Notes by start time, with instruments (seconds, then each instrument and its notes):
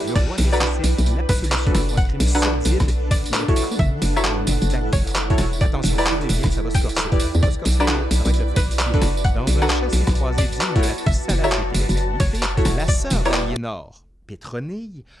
Already playing: ambient pad E4 B4 D5
0.07 tambourine
0.15 fm bass B1, ambient pad D4, synth pluck D5, kick, closed hi-hat, crash, tambourine
0.25 ambient pad A4
0.38 fm bass B1, open hi-hat, tambourine
0.52 synth stab D4 F#4 A4 B4, synth pluck D5, tambourine, high woodblock
0.61 clap, tambourine
0.84 fm bass B1, open hi-hat, tambourine
0.98 fm bass B1, closed hi-hat, tambourine
1.06 closed hi-hat, tambourine
1.29 fm bass B1, synth pluck B4, kick, open hi-hat, tambourine
1.44 closed hi-hat, tambourine
1.51 clap, tambourine
1.67 synth stab D4 F#4 A4 B4, kick, closed hi-hat
1.71 fm bass F#1, ambient pad F#5, cross-stick, open hi-hat, tambourine
1.89 tambourine
1.97 synth pluck F#5, kick, closed hi-hat, tambourine
2.20 fm bass B1, open hi-hat, tambourine
2.35 synth stab D4 F#4 A4 B4, synth pluck F#5, tambourine, high woodblock
2.43 clap, tambourine
2.65 fm bass B1, open hi-hat, tambourine
2.80 fm bass B1, kick, cross-stick, closed hi-hat, tambourine
2.88 closed hi-hat, tambourine
3.11 synth pluck D5, kick, open hi-hat, tambourine
3.26 fm bass A1, closed hi-hat, tambourine
3.33 clap, tambourine
3.48 synth stab E4 F#4 A4 C#5, kick, closed hi-hat
3.56 ambient pad E4, open hi-hat, tambourine
3.72 tambourine
3.79 fm bass F#1, synth pluck E5, kick, closed hi-hat
4.02 fm bass F#1, open hi-hat, tambourine
4.16 synth stab E4 F#4 A4 C#5, synth pluck E5, tambourine, high woodblock
4.24 clap, tambourine
4.47 fm bass F#1, open hi-hat, tambourine
4.62 fm bass F#1, closed hi-hat, tambourine
4.70 closed hi-hat, tambourine
4.93 fm bass F#1, synth pluck C#5, kick, open hi-hat, tambourine
5.07 closed hi-hat, tambourine
5.14 clap, tambourine
5.30 synth stab E4 F#4 A4 C#5, kick, closed hi-hat
5.38 fm bass E1, cross-stick, open hi-hat, tambourine
5.53 tambourine
5.61 synth pluck D5, kick, closed hi-hat, tambourine
5.84 fm bass E1, open hi-hat, tambourine
5.98 synth stab E4 G4 B4 D5, synth pluck D5, open hi-hat, tambourine, high woodblock
6.04 ambient pad D5, clap, tambourine
6.21 ambient pad B4, closed hi-hat
6.29 fm bass E1, open hi-hat, tambourine
6.43 fm bass E1, kick, cross-stick, closed hi-hat, tambourine
6.52 closed hi-hat, tambourine
6.75 synth pluck G5, kick, open hi-hat, tambourine
6.89 fm bass D1, closed hi-hat, tambourine
6.97 clap, tambourine
7.12 fm bass E1, synth stab E4 G4 B4 D5, kick, closed hi-hat
7.20 fm bass E2, open hi-hat, tambourine
7.35 fm bass E2, tambourine
7.43 fm bass B1, ambient pad F#4, synth pluck D5, kick, closed hi-hat, tambourine
7.65 fm bass B1, open hi-hat, tambourine
7.80 synth stab D4 F#4 A4 B4, synth pluck D5, tambourine, high woodblock
7.88 clap, tambourine
8.11 fm bass B1, open hi-hat, tambourine
8.25 fm bass B1, closed hi-hat, tambourine
8.34 ambient pad A5, closed hi-hat, tambourine
8.56 fm bass B1, synth pluck B4, kick, open hi-hat, tambourine
8.71 closed hi-hat, tambourine
8.79 clap, tambourine
8.94 synth stab D4 F#4 A4 B4, kick, closed hi-hat
9.02 fm bass F#1, cross-stick, open hi-hat, tambourine
9.17 tambourine
9.24 synth pluck F#5, kick, closed hi-hat, tambourine
9.47 fm bass B1, open hi-hat, tambourine
9.62 synth stab D4 F#4 A4 B4, synth pluck F#5, tambourine, high woodblock
9.70 clap, tambourine
9.93 fm bass B1, open hi-hat, tambourine
10.07 fm bass B1, kick, cross-stick, closed hi-hat, tambourine
10.15 closed hi-hat, tambourine
10.38 synth pluck D5, kick, open hi-hat, tambourine
10.52 fm bass A1, closed hi-hat, tambourine
10.61 clap, tambourine
10.75 synth stab E4 F#4 A4 C#5, kick, closed hi-hat
10.83 open hi-hat, tambourine
10.98 tambourine
11.06 fm bass F#1, synth pluck E5, kick, closed hi-hat, tambourine
11.29 fm bass F#1, open hi-hat, tambourine
11.44 synth stab E4 F#4 A4 C#5, synth pluck E5, tambourine, high woodblock
11.51 ambient pad E5, clap, tambourine
11.74 fm bass F#1, open hi-hat, tambourine
11.89 fm bass F#1, closed hi-hat, tambourine
11.97 closed hi-hat, tambourine
12.20 fm bass F#1, synth pluck C#5, kick, open hi-hat, tambourine
12.35 closed hi-hat, tambourine
12.43 clap, tambourine
12.57 synth stab E4 F#4 A4 C#5, kick, closed hi-hat
12.65 fm bass E1, cross-stick, open hi-hat, tambourine
12.80 tambourine
12.88 ambient pad G4, synth pluck D5, kick, closed hi-hat, tambourine
13.10 fm bass E1, open hi-hat, tambourine
13.25 synth stab E4 G4 B4 D5, synth pluck C#5, open hi-hat, tambourine, high woodblock
13.33 clap, tambourine